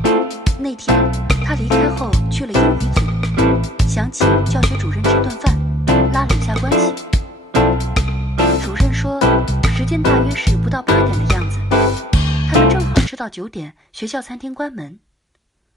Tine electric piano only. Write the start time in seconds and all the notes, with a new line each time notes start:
0.04 C4 E4 F4 A4
0.89 C4 E4 F4 A4
1.70 C4 E4 F4 A4
2.55 C4 E4 G4 B4
3.38 C4 E4 G4 B4
4.21 C4 E4 G4 B4
5.05 C4 E4 G4 B4
5.89 C4 E4 F4 A4
6.71 C4 E4 F4 A4
7.56 C4 E4 F4 A4
8.39 C4 E4 F4 A4
9.21 C4 E4 G4 B4
10.04 C4 E4 G4 B4
10.89 C4 E4 G4 B4
11.71 C4 E4 G4 B4
12.55 C4 E4 F4 A4